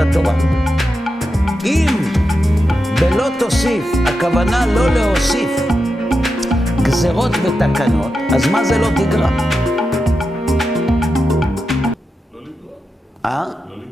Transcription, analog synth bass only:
0.00 0.81 D#2 medium
0.79 0.91 A#1 medium
1.34 1.46 D#2 medium
1.75 1.86 D#2 medium
2.16 2.70 D#2 medium
2.70 2.82 G2 medium
2.97 3.09 C#2 medium
3.52 3.64 A#1 medium
3.93 4.04 A#1 medium
4.33 5.16 A#1 loud
5.15 5.27 F1 medium
5.70 5.82 A#1 medium
6.11 6.22 A#1 medium
6.51 7.30 A#1 medium
7.60 7.72 C#2 medium
7.88 8.00 D#2 loud
8.29 8.40 D#2 medium
8.70 9.53 D#2 loud
9.51 9.63 A#1 medium
10.06 10.18 D#2 loud
10.47 10.58 D#2 medium
10.88 11.42 D#2 loud
11.43 11.55 G2 medium
11.69 11.81 C#2 medium

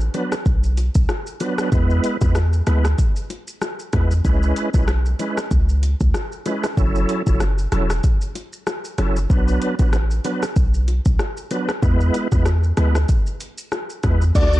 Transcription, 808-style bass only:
0.46 0.90 B1 loud
0.95 1.08 B1 medium
1.72 2.00 E2 loud
2.22 2.62 E2 medium
2.67 2.95 D2 medium
3.93 4.21 E2 medium
4.25 4.53 C#2 loud
4.74 5.15 B1 medium
5.51 5.95 C#2 loud
6.01 6.13 C#2 medium
6.77 7.06 F#1 loud
7.27 7.67 F#1 medium
7.72 8.00 E1 medium
8.98 9.27 F#1 loud
9.30 9.58 B1 loud
9.79 10.20 A1 loud
10.56 11.00 B1 loud
11.06 11.18 B1 medium
11.83 12.11 E2 loud
12.32 12.73 E2 medium
12.77 13.06 D2 medium
14.04 14.32 E2 loud
14.35 14.59 D2 loud

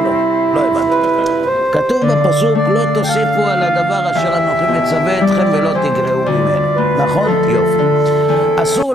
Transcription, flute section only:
0.00 1.78 C4 medium
0.00 1.97 G4 medium
0.00 1.77 E5 medium
2.02 4.12 D4 medium
2.02 3.92 A4 medium
2.02 4.12 F5 medium
4.15 6.24 E4 medium
4.15 6.24 G4 medium
4.15 6.24 G5 medium
6.27 8.26 F4 medium
6.27 8.26 D5 medium
6.27 8.26 E5 medium
8.27 8.83 C4 medium
8.27 8.83 E4 medium
8.27 8.83 G5 medium

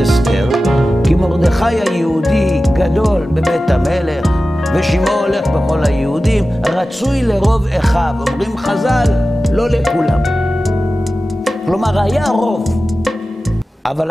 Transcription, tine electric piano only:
0.00 0.63 A#2 medium
0.00 0.65 A#3 medium
0.00 1.07 C4 medium
0.00 0.65 C#4 medium
0.00 0.67 G#4 medium
0.00 1.07 D#5 medium
0.63 1.02 A#2 medium
0.63 1.03 A#3 medium
0.63 1.04 C#4 medium
0.63 1.04 G#4 medium
0.68 1.05 A#4 medium
1.05 1.61 F#3 medium
1.05 1.62 C#4 soft
1.05 1.62 F4 medium
1.44 2.22 A#3 medium
1.44 2.27 A#4 medium
2.23 2.64 C#4 medium
2.23 3.48 C#5 medium
2.65 3.01 F#3 soft
2.65 3.01 C#4 soft
2.65 3.01 F4 soft
3.43 4.22 F4 medium
3.43 4.26 F5 medium
4.23 5.44 F#3 medium
4.23 4.65 C#4 medium
4.23 4.58 D#4 medium
4.23 5.45 F4 medium
4.23 4.57 D#5 loud
4.59 4.64 D#5 medium
4.63 5.03 C#4 medium
4.63 5.05 C#5 medium
5.03 5.43 C4 medium
5.03 5.45 C5 medium
5.43 5.81 F#3 soft
5.43 7.02 A#3 medium
5.43 5.81 C#4 soft
5.43 5.82 F4 medium
5.43 7.00 A#4 medium
7.84 8.62 A#3 medium
7.84 8.67 A#4 medium
8.64 10.61 D#3 medium
8.64 10.61 A#3 soft
8.64 9.82 D4 medium
8.64 9.88 D5 medium
9.84 10.23 F4 medium
9.84 10.26 F5 medium
10.25 13.02 F#4 medium
10.25 13.01 F#5 loud
10.65 11.21 G#3 medium
10.65 11.22 A3 medium
10.65 11.22 E4 medium
12.26 12.61 G#3 soft
12.26 12.62 A3 soft
12.26 12.62 E4 medium

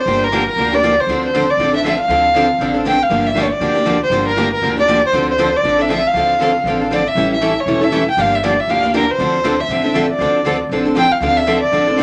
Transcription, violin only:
0.00 0.25 C5 medium
0.24 0.48 A#4 medium
0.49 0.76 A#4 medium
0.75 1.02 D5 medium
1.01 1.24 C5 medium
1.26 1.52 C5 medium
1.50 1.74 D5 medium
1.76 1.85 E5 medium
1.86 1.98 E5 medium
2.01 2.72 F5 medium
2.88 3.04 G5 medium
3.03 3.28 F5 medium
3.27 3.44 E5 medium
3.43 3.54 C#5 soft
3.52 4.02 D5 medium
4.03 4.26 C5 medium
4.29 4.51 A#4 medium
4.54 4.77 A#4 medium
4.80 5.02 D5 medium
5.06 5.28 C5 medium
5.31 5.58 C5 medium
5.56 5.83 D5 medium
5.81 5.91 E5 medium
5.94 6.09 E5 medium
6.07 6.82 F5 medium
6.94 7.09 D5 medium
7.08 7.32 E5 medium
7.34 7.62 E5 medium
7.60 7.85 C#5 medium
7.84 8.08 E5 medium
8.11 8.22 G5 medium
8.21 8.37 F5 medium
8.35 8.45 E5 medium
8.46 8.61 D5 medium
8.60 8.72 E5 medium
8.70 8.95 F5 medium
8.97 9.12 A#4 medium
9.11 9.62 C5 medium
9.61 9.96 E5 medium
10.12 10.58 D5 medium
10.99 11.13 G5 medium
11.12 11.22 F5 medium
11.24 11.38 F5 medium
11.37 11.62 E5 medium
11.63 12.02 D5 medium

